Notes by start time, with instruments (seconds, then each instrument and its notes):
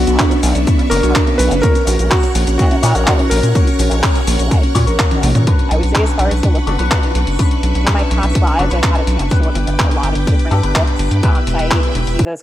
Already playing: string machine B3 D4 E5 C#6, clean electric guitar D4 F#4 B4 C#5, electric grand piano F#4
0.07 analog synth bass B1, synth arpeggio sound F#4, closed hi-hat, cabasa
0.19 synth arpeggio sound D4, kick, clap, closed hi-hat, cabasa
0.31 synth arpeggio sound C#4, closed hi-hat, cabasa
0.43 analog synth bass B1, synth arpeggio sound B3, open hi-hat, cabasa
0.55 analog synth bass B1, synth arpeggio sound C#4, closed hi-hat, cabasa
0.67 synth arpeggio sound B3, kick, closed hi-hat, cabasa
0.79 synth arpeggio sound C#4, closed hi-hat
0.90 analog synth bass F#1, synth arpeggio sound D4, clean electric guitar D4 F#4 B4 C#5, electric grand piano A#4, open hi-hat, cabasa
1.03 analog synth bass B1, clean electric guitar B3 D4 F#4 C#5, synth arpeggio sound F#4, closed hi-hat, cabasa
1.15 synth arpeggio sound D4, kick, clap, closed hi-hat, cabasa
1.27 synth arpeggio sound C#4, closed hi-hat
1.38 analog synth bass B1, synth arpeggio sound B3, electric grand piano B4, open hi-hat, cabasa
1.51 analog synth bass F#1, synth arpeggio sound C#4, closed hi-hat, cabasa
1.62 synth arpeggio sound A#3, clean electric guitar C#4 F#4 A#4 C#5, electric grand piano A#4, string machine A#4 C#5 F#5 C#6, kick, closed hi-hat, cabasa
1.75 synth arpeggio sound C#4, closed hi-hat, cabasa
1.87 analog synth bass A#1, synth arpeggio sound F#4, open hi-hat, cabasa
1.99 analog synth bass A#1, synth arpeggio sound A#4, closed hi-hat, cabasa
2.10 electric grand piano F#4, synth arpeggio sound F#4, kick, clap, closed hi-hat, cabasa
2.23 synth arpeggio sound C#4, closed hi-hat, cabasa
2.35 analog synth bass A#1, synth arpeggio sound A#3, open hi-hat, cabasa
2.47 analog synth bass A#1, synth arpeggio sound C#4, closed hi-hat, cabasa
2.58 synth arpeggio sound A#3, electric grand piano F#4, kick, closed hi-hat, cabasa
2.71 synth arpeggio sound C#4, closed hi-hat
2.83 analog synth bass A#2, clean electric guitar C#4 F#4 A#4 C#5, synth arpeggio sound F#4, open hi-hat, cabasa
2.95 analog synth bass A#1, clean electric guitar C#4 F#4 A#4 C#5, synth arpeggio sound A#4, closed hi-hat, cabasa
3.07 synth arpeggio sound F#4, kick, clap, closed hi-hat, cabasa
3.19 synth arpeggio sound C#4, closed hi-hat
3.30 analog synth bass A#1, synth arpeggio sound A#3, electric grand piano A#4, open hi-hat, cabasa
3.43 analog synth bass A#2, synth arpeggio sound C#4, closed hi-hat, cabasa
3.55 synth arpeggio sound A#3, clean electric guitar C#4 F#4 A#4 C#5, kick, closed hi-hat, cabasa
3.67 synth arpeggio sound C#4, closed hi-hat, cabasa
3.79 analog synth bass A#1, synth arpeggio sound F#4, open hi-hat, cabasa
3.91 analog synth bass A#1, synth arpeggio sound A#4, closed hi-hat, cabasa
4.03 synth arpeggio sound F#4, kick, clap, closed hi-hat, cabasa
4.15 synth arpeggio sound C#4, closed hi-hat, cabasa
4.27 analog synth bass A#1, synth arpeggio sound A#3, open hi-hat, cabasa
4.39 analog synth bass A#1, synth arpeggio sound C#4, closed hi-hat, cabasa
4.51 synth arpeggio sound A#3, kick, closed hi-hat, cabasa
4.63 synth arpeggio sound C#4, closed hi-hat
4.75 analog synth bass A#2, clean electric guitar C#4 F#4 A#4 C#5, synth arpeggio sound F#4, kick, open hi-hat, cabasa
4.87 analog synth bass A#1, clean electric guitar C#4 F#4 A#4 C#5, synth arpeggio sound A#4, closed hi-hat, cabasa
4.99 synth arpeggio sound F#4, kick, clap, closed hi-hat, cabasa
5.11 synth arpeggio sound C#4, closed hi-hat, high tom
5.23 analog synth bass A#1, synth arpeggio sound A#3, open hi-hat, mid tom, cabasa
5.35 analog synth bass A#2, synth arpeggio sound C#4, closed hi-hat, mid tom, cabasa
5.47 clean electric guitar C#4 D4 F#4 B4, string machine B4 F#5 C#6, kick, closed hi-hat
5.59 closed hi-hat
5.71 analog synth bass B1, closed hi-hat
5.83 analog synth bass B1, closed hi-hat
5.95 kick, clap, closed hi-hat
6.07 closed hi-hat
6.19 analog synth bass B1, closed hi-hat
6.31 analog synth bass B1, closed hi-hat
6.43 kick, closed hi-hat
6.55 closed hi-hat
6.67 analog synth bass F#1, clean electric guitar C#4 D4 F#4 A4, closed hi-hat
6.79 analog synth bass B1, clean electric guitar C#4 D4 F#4 B4, closed hi-hat
6.91 kick, clap, closed hi-hat
7.03 closed hi-hat
7.15 analog synth bass B1, closed hi-hat
7.27 analog synth bass F#1, closed hi-hat
7.39 clean electric guitar C#4 D4 F#4 B4, string machine E5, kick, closed hi-hat
7.51 closed hi-hat
7.63 analog synth bass B1, closed hi-hat
7.75 analog synth bass B1, closed hi-hat
7.87 kick, clap, closed hi-hat
7.99 closed hi-hat
8.11 analog synth bass B1, closed hi-hat
8.23 analog synth bass B1, closed hi-hat
8.35 kick, closed hi-hat
8.47 closed hi-hat
8.59 analog synth bass F#1, clean electric guitar C#4 D4 F#4 A4, closed hi-hat
8.71 analog synth bass B1, clean electric guitar C#4 D4 F#4 B4, closed hi-hat
8.83 kick, clap, closed hi-hat
8.95 closed hi-hat
9.07 analog synth bass B1, closed hi-hat
9.19 analog synth bass F#1, closed hi-hat
9.31 clean electric guitar B3 D4 G4 B4, string machine B4 G5 D6, kick, closed hi-hat
9.43 closed hi-hat
9.55 analog synth bass G1, closed hi-hat
9.67 analog synth bass G1, closed hi-hat
9.79 kick, clap, closed hi-hat
9.91 closed hi-hat
10.03 analog synth bass G1, closed hi-hat
10.15 analog synth bass G1, closed hi-hat
10.27 kick, closed hi-hat
10.39 closed hi-hat
10.51 analog synth bass G2, clean electric guitar B3 D4 G4 A4, closed hi-hat
10.63 analog synth bass G1, clean electric guitar B3 D4 G4 B4, closed hi-hat
10.75 kick, clap, closed hi-hat
10.87 closed hi-hat
10.99 analog synth bass G1, closed hi-hat
11.11 analog synth bass G2, closed hi-hat
11.23 clean electric guitar B3 E4 G4 B4, string machine E5 G5 E6, kick, closed hi-hat
11.35 closed hi-hat
11.47 analog synth bass E1, closed hi-hat
11.59 analog synth bass E1, closed hi-hat
11.71 kick, clap, closed hi-hat
11.83 closed hi-hat
11.95 analog synth bass E1, closed hi-hat
12.07 analog synth bass E1, closed hi-hat
12.19 kick, closed hi-hat